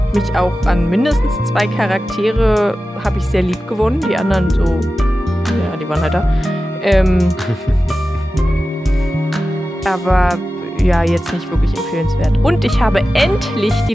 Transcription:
0.00 0.57 G#2 medium
0.00 0.63 G#2 medium
0.00 0.60 D3 medium
0.00 0.13 G3 medium
0.00 0.58 G#3 medium
0.00 0.14 C4 medium
0.00 0.59 C4 medium
0.00 4.46 A#4 medium
0.00 0.16 D#5 loud
0.00 0.59 G5 medium
0.00 0.59 C6 medium
0.00 4.46 D6 medium
0.14 0.52 A1 medium
0.14 0.74 G3 medium
0.14 0.74 C4 medium
0.14 1.12 D4 medium
0.14 1.08 A#4 medium
0.14 closed hi-hat medium
0.60 0.85 A#1 loud
0.60 4.45 A#2 medium
0.60 4.50 A#2 medium
0.60 4.46 G#3 medium
0.60 4.46 F5 medium
0.60 4.46 G#5 medium
0.60 kick loud
0.60 closed hi-hat medium
0.64 4.47 D4 medium
0.64 4.48 A#4 medium
1.11 2.56 F3 medium
1.11 1.59 G#3 medium
1.11 3.53 D4 medium
1.11 2.10 C5 loud
1.11 muted fingered electric bass stroke soft
1.11 kick medium
1.11 closed hi-hat medium
1.39 1.93 A#2 medium
1.59 4.01 G#3 medium
1.59 finger snap loud
1.59 closed hi-hat medium
2.08 3.99 D5 medium
2.08 muted fingered electric bass stroke soft
2.08 closed hi-hat medium
2.36 2.52 A#1 medium
2.36 kick medium
2.57 4.01 F3 medium
2.57 closed hi-hat medium
3.05 3.42 C2 medium
3.05 closed hi-hat medium
3.53 4.02 D4 medium
3.53 finger snap medium
3.53 muted fingered electric bass stroke soft
3.53 closed hi-hat medium
3.81 3.97 D2 medium
4.02 5.46 F3 medium
4.02 4.62 G#3 medium
4.02 5.01 D4 medium
4.02 4.99 A#4 medium
4.02 closed hi-hat medium
4.18 closed hi-hat medium
4.30 4.46 D2 medium
4.30 closed hi-hat medium
4.47 4.88 D#2 loud
4.47 8.33 A#3 medium
4.47 8.32 D#4 medium
4.47 12.20 G4 medium
4.47 8.33 F5 medium
4.47 12.20 A#5 medium
4.47 8.33 D6 medium
4.47 kick loud
4.47 closed hi-hat medium
4.51 8.34 F4 medium
4.51 8.35 G4 medium
4.66 closed hi-hat soft
4.82 closed hi-hat soft
4.98 5.26 C4 medium
4.98 7.10 G4 medium
4.98 5.97 D5 loud
4.98 kick loud
4.98 closed hi-hat medium
5.26 5.64 F2 medium
5.26 5.46 D4 medium
5.32 7.34 A#4 medium
5.46 6.43 G3 medium
5.46 6.44 D4 medium
5.46 6.44 F4 medium
5.46 clap loud
5.46 closed hi-hat medium
5.57 7.63 C5 medium
5.95 6.17 D#2 medium
5.95 6.45 F5 loud
5.95 open hi-hat soft
6.23 6.76 D#3 loud
6.23 kick medium
6.43 8.88 G3 medium
6.43 6.92 F4 medium
6.43 7.90 D#5 loud
6.43 closed hi-hat medium
6.92 7.30 D#2 loud
6.92 7.20 D#4 medium
6.92 kick loud
6.92 closed hi-hat medium
7.06 closed hi-hat medium
7.20 8.48 F4 medium
7.20 closed hi-hat medium
7.30 closed hi-hat medium
7.40 clap loud
7.40 closed hi-hat medium
7.68 7.89 F2 medium
7.68 kick medium
7.89 8.26 D2 medium
7.89 8.38 D5 medium
7.89 open hi-hat medium
8.34 8.59 D#2 loud
8.34 12.19 D#3 medium
8.34 12.24 D#3 medium
8.34 12.20 C#4 medium
8.34 12.20 F5 medium
8.34 12.20 C#6 medium
8.34 kick loud
8.34 closed hi-hat medium
8.38 12.21 F4 medium
8.38 12.22 G4 medium
8.38 10.55 C#5 loud
8.85 9.33 C#4 medium
8.85 10.97 D#4 medium
8.85 muted fingered electric bass stroke soft
8.85 kick medium
8.85 closed hi-hat medium
9.14 9.67 D#3 medium
9.34 10.30 G3 medium
9.34 10.30 C#4 medium
9.34 10.31 F4 medium
9.34 clap loud
9.34 closed hi-hat medium
9.82 muted fingered electric bass stroke soft
9.82 open hi-hat medium
10.10 10.26 D#2 medium
10.10 kick loud
10.31 13.21 G3 medium
10.31 11.26 C#4 medium
10.31 10.79 F4 medium
10.31 closed hi-hat medium
10.55 11.87 C5 loud
10.79 11.17 F2 loud
10.79 11.07 D#4 medium
10.79 kick medium
10.79 closed hi-hat medium
10.93 closed hi-hat medium
11.07 12.35 F4 medium
11.07 closed hi-hat medium
11.17 closed hi-hat medium
11.27 12.35 C#4 medium
11.27 12.68 G4 medium
11.27 muted fingered electric bass stroke soft
11.27 clap loud
11.27 closed hi-hat medium
11.55 11.71 G2 loud
11.55 kick medium
11.76 12.70 A#4 medium
11.76 open hi-hat medium
12.04 12.20 G1 medium
12.21 12.62 G#1 loud
12.21 13.89 G#2 medium
12.21 13.89 G3 medium
12.21 13.89 C4 medium
12.21 13.89 A#4 medium
12.21 13.89 G5 medium
12.21 13.89 C6 medium
12.21 13.89 D6 medium
12.21 kick loud
12.21 closed hi-hat medium
12.26 13.89 D3 medium
12.26 13.89 A#4 medium
12.68 12.73 D#5 medium
12.72 13.20 C4 medium
12.72 13.89 A#4 medium
12.72 13.71 D5 loud
12.72 kick loud
12.72 closed hi-hat medium
13.01 13.38 A#1 medium
13.06 13.89 D6 medium
13.21 13.89 G3 medium
13.21 13.89 C4 medium
13.21 13.89 D4 medium
13.21 clap loud
13.21 closed hi-hat medium
13.70 13.89 G#1 medium
13.70 13.89 F5 loud
13.70 open hi-hat medium

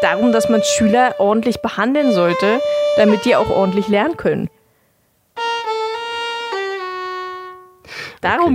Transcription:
0.00 1.53 D5 medium
1.99 2.26 D5 medium
2.28 2.57 C5 medium
2.55 3.12 D5 medium
3.10 3.41 A#4 medium
3.40 4.04 A4 medium
5.38 5.65 A#4 medium
5.66 5.96 A4 medium
5.95 6.53 A#4 loud
6.52 6.82 G4 medium
6.80 7.43 F#4 medium

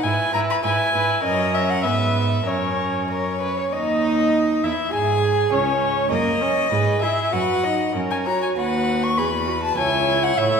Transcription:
0.03 0.12 G#2 medium
0.03 0.34 E4 soft
0.03 0.33 B4 soft
0.03 0.33 G#5 medium
0.33 0.42 G#2 soft
0.33 0.64 E4 soft
0.33 0.63 B4 soft
0.33 0.40 A#5 medium
0.50 0.56 B5 medium
0.64 0.72 G#2 medium
0.64 0.94 E4 soft
0.64 0.93 B4 soft
0.64 1.23 G#5 medium
0.93 1.02 G#2 soft
0.93 1.23 E4 soft
0.93 1.23 B4 medium
1.23 1.86 F#2 medium
1.23 1.86 C#4 medium
1.23 1.85 A#4 medium
1.23 1.56 D#5 medium
1.54 1.71 E5 medium
1.70 1.84 F#5 medium
1.83 2.46 G#2 medium
1.83 2.46 B3 soft
1.83 2.45 B4 soft
1.83 2.49 E5 medium
2.46 3.50 F#2 soft
2.46 3.50 C#4 soft
2.46 3.02 A#4 soft
2.46 3.10 C#5 medium
3.09 3.39 A#4 soft
3.09 3.74 C#5 medium
3.41 3.57 B4 soft
3.58 3.64 C#5 soft
3.73 4.59 D#2 soft
3.73 4.60 D#4 medium
3.73 4.66 D#4 medium
3.73 4.65 D#5 medium
4.63 4.72 E2 soft
4.63 4.72 E4 soft
4.63 4.92 E4 soft
4.63 4.93 E5 medium
4.93 5.51 G#2 medium
4.93 5.54 G#4 medium
4.93 5.53 G#4 medium
4.93 5.51 G#5 medium
5.52 6.10 C#2 soft
5.52 6.11 C#4 medium
5.52 6.11 C#4 soft
5.52 6.10 C#5 medium
6.11 6.62 F#2 medium
6.11 6.43 A#3 soft
6.11 6.43 A#4 soft
6.11 7.00 D#5 medium
6.41 6.71 C#4 soft
6.41 6.70 C#5 soft
6.71 7.23 G#2 medium
6.71 7.04 G#4 soft
6.71 7.03 B4 soft
7.02 7.32 E4 soft
7.02 7.33 G#4 soft
7.02 7.34 E5 medium
7.33 7.85 F#2 medium
7.33 7.66 F#4 soft
7.33 7.65 B4 soft
7.33 7.95 F#5 medium
7.63 7.95 D#4 soft
7.63 7.94 D#5 soft
7.95 8.47 F#2 medium
7.95 8.28 C#4 soft
7.95 8.28 A#4 soft
8.11 8.17 G#5 medium
8.26 8.57 F#4 soft
8.26 8.57 C#5 soft
8.26 8.41 A#5 medium
8.42 8.49 G#5 soft
8.57 9.20 D#2 soft
8.57 9.14 F#4 soft
8.57 9.14 B4 soft
8.57 9.05 F#5 medium
9.03 9.19 C#6 medium
9.18 9.77 E2 medium
9.18 9.26 G#4 soft
9.18 9.80 B4 soft
9.18 9.63 B5 medium
9.47 9.55 F#4 soft
9.63 9.77 A5 medium
9.78 10.37 C#2 medium
9.78 10.37 E4 medium
9.78 10.38 C#5 soft
9.78 10.25 G#5 medium
10.23 10.39 F#5 medium
10.37 10.60 A2 medium
10.37 10.60 E4 medium
10.37 10.60 C#5 soft
10.37 10.60 E5 medium

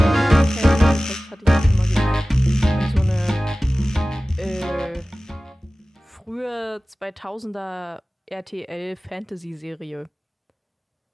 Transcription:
0.00 0.24 G#1 medium
0.00 0.12 G#3 medium
0.00 0.21 C#4 medium
0.00 0.14 D#4 medium
0.00 0.21 F4 medium
0.00 0.21 A#4 medium
0.13 0.28 C#4 medium
0.13 0.31 F4 loud
0.13 short guiro medium
0.29 0.43 D#2 loud
0.29 0.41 A#3 medium
0.29 0.40 C#4 medium
0.29 0.42 C#4 medium
0.29 0.41 D#4 loud
0.29 0.41 G4 medium
0.29 bombo low loud
0.29 high conga medium
0.29 high timbale medium
0.29 long guiro loud
0.63 0.76 D#2 medium
0.63 0.74 A#3 medium
0.63 0.74 C#4 medium
0.63 0.74 D#4 medium
0.63 0.74 G4 medium
0.63 bombo low medium
0.63 high conga loud
0.63 high timbale medium
0.63 long guiro loud
0.80 0.93 D#2 medium
0.80 0.91 A#3 medium
0.80 0.91 C#4 loud
0.80 0.91 C#4 medium
0.80 0.91 D#4 medium
0.80 0.91 G4 medium
0.80 bombo low loud
0.80 high conga loud
0.80 high timbale medium
0.80 long guiro loud
1.47 1.59 D#2 medium
1.47 1.57 A#3 medium
1.47 1.57 C#4 medium
1.47 1.58 C#4 medium
1.47 1.57 D#4 medium
1.47 1.57 G4 medium
1.47 bombo low loud
1.47 high conga loud
1.47 high timbale medium
1.47 long guiro medium
1.63 2.16 G#1 medium
1.63 bombo low medium
1.63 high conga soft
1.63 long guiro medium
1.95 2.19 C4 medium
1.95 2.19 D#4 medium
1.95 2.19 G#4 loud
1.95 bombo rim medium
1.95 high conga loud
1.95 short guiro medium
2.14 short guiro medium
2.30 2.56 C2 loud
2.30 high conga soft
2.30 long guiro medium
2.46 high conga medium
2.62 2.98 C2 medium
2.62 2.86 C4 medium
2.62 2.86 D#4 medium
2.62 2.86 G#4 medium
2.62 bombo low medium
2.62 bombo rim medium
2.62 high conga medium
2.62 short guiro medium
2.80 short guiro medium
2.96 3.49 G#1 medium
2.96 bombo low medium
2.96 high conga soft
2.96 long guiro medium
3.28 3.52 C4 medium
3.28 3.52 D#4 medium
3.28 3.52 G#4 medium
3.28 bombo rim medium
3.28 high conga medium
3.28 short guiro medium
3.47 short guiro medium
3.62 3.88 C2 loud
3.62 high conga soft
3.62 long guiro medium
3.79 high conga medium
3.95 4.29 C2 medium
3.95 4.18 C4 medium
3.95 4.18 D#4 medium
3.95 4.19 G#4 medium
3.95 bombo low medium
3.95 bombo rim medium
3.95 high conga medium
3.95 short guiro medium
4.11 short guiro medium
4.29 4.82 C#2 medium
4.29 bombo low medium
4.29 high conga soft
4.29 long guiro medium
4.45 high conga medium
4.61 4.85 C#4 medium
4.61 4.85 F4 medium
4.61 4.85 G#4 medium
4.61 bombo rim medium
4.61 high conga medium
4.61 short guiro medium
4.78 short guiro medium
4.95 5.21 F2 medium
4.95 high conga soft
4.95 long guiro medium
5.12 bombo rim medium
5.12 high conga medium
5.28 5.63 F2 medium
5.28 5.52 C#4 medium
5.28 5.52 F4 medium
5.28 5.52 G#4 medium
5.28 bombo low medium
5.28 bombo rim medium
5.28 high conga medium
5.28 short guiro medium
5.45 short guiro medium
5.62 6.15 D#2 medium
5.62 bombo low medium
5.62 high conga medium
5.62 long guiro medium
5.79 high conga medium
5.95 6.18 A#3 medium
5.95 6.18 D#4 medium
5.95 6.18 G4 loud
5.95 bombo rim medium
5.95 high conga medium
5.95 short guiro medium
6.12 short guiro medium
6.27 6.54 G2 medium
6.27 low conga medium
6.27 long guiro medium
6.45 low conga medium
6.61 6.76 C#2 medium
6.61 6.84 A#3 medium
6.61 6.85 D#4 medium
6.61 6.85 G4 medium
6.61 bombo low medium
6.61 bombo rim medium
6.61 low conga medium
6.61 short guiro medium
6.77 6.92 D#2 medium
6.77 low conga medium
6.77 short guiro medium

